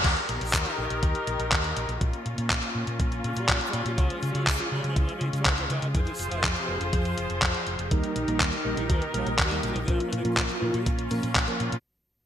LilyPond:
<<
  \new Staff \with { instrumentName = "Analog polysynth" } { \time 4/4 \key ees \mixolydian \tempo 4 = 122 r1 | r1 | r1 | r1 |
ees'8 ees'8 r16 ees'8 r2 r16 | f'8 f'8 r16 f'8 r2 r16 | }
  \new Staff \with { instrumentName = "String section" } { \time 4/4 \key ees \mixolydian << { <ees g' bes'>1 | <des' f'>1~ | <des' f'>1 | <f aes' c''>1 |
<ees g' bes'>1 | <des' f'>1 | } \\ { ees'1 | bes1 | aes1 | f'1 |
ees'1 | bes1 | } >> }
  \new Staff \with { instrumentName = "Tine electric piano" } { \time 4/4 \key ees \mixolydian r1 | r1 | r1 | r1 |
<g bes ees' bes'>8 r16 <g bes ees' bes'>8 r16 <g bes ees' bes'>16 r8. <g bes ees' bes'>16 r8 <g bes ees' bes'>8 r16 | <f bes des' bes'>8 r16 <f bes des' bes'>8 r16 <f bes des' bes'>16 r8. <f bes des' bes'>16 r8 <f bes des' bes'>8 r16 | }
  \new Staff \with { instrumentName = "Fingered electric bass" } { \clef bass \time 4/4 \key ees \mixolydian ees,16 r16 bes,,16 bes,,16 ees,16 r16 bes,,16 bes,,16 ees,16 r16 bes,,16 bes,,16 ees,8 bes,,16 bes,,16 | bes,,16 r16 bes,16 bes,16 bes,,16 r16 bes,16 bes,16 bes,,8 bes,16 bes,16 bes,,16 r16 bes,16 bes,16 | des,16 r16 des16 des16 des,16 r16 des16 des16 des,16 r16 des16 des16 des,8 des16 des16 | f,16 r16 f,,16 f,,16 f,16 r16 f,,16 f,,16 f,8 f,,16 f,,16 f,16 r16 f,,16 f,,16 |
ees,16 r16 bes,,16 bes,,16 ees,16 r16 bes,,16 bes,,16 ees,16 r16 bes,,16 bes,,16 ees,8 bes,,16 bes,,16 | bes,,16 r16 bes,16 bes,16 bes,,16 r16 bes,16 bes,16 bes,,8 bes,16 bes,16 bes,,16 r16 bes,16 bes,16 | }
  \new DrumStaff \with { instrumentName = "Drums" } \drummode { \time 4/4 <cymc hh bd>16 hh16 hh16 hh16 <hc hh bd>16 hh8 hh16 <hh bd>16 hh16 hh16 hh16 <hc hh bd>16 hh16 hh16 hh16 | <hh bd>16 hh16 hh16 hh16 <hc hh bd>16 hh8 hh16 <hh bd>16 hh16 hh16 hh16 <hc hh bd>16 hh16 hh16 hh16 | <hh bd>16 hh16 hh16 hh16 <hc hh bd>16 hh8 hh16 <hh bd>16 hh16 hh16 hh16 <hc hh bd>16 hh16 hh16 hh16 | <hh bd>16 hh16 hh16 hh16 <hc hh bd>16 hh8 hh16 <hh bd>16 hh16 hh16 hh16 <hc hh bd>16 hh16 hh16 hh16 |
<hh bd>16 hh16 hh16 hh16 <hc hh bd>16 hh8 hh16 <hh bd>16 hh16 hh16 hh16 <hc hh bd>16 hh16 hh16 hh16 | <hh bd>16 hh16 hh16 hh16 <hc hh bd>16 hh8 hh16 <hh bd>16 hh16 hh16 hh16 <hc hh bd>16 hh16 hh16 hh16 | }
>>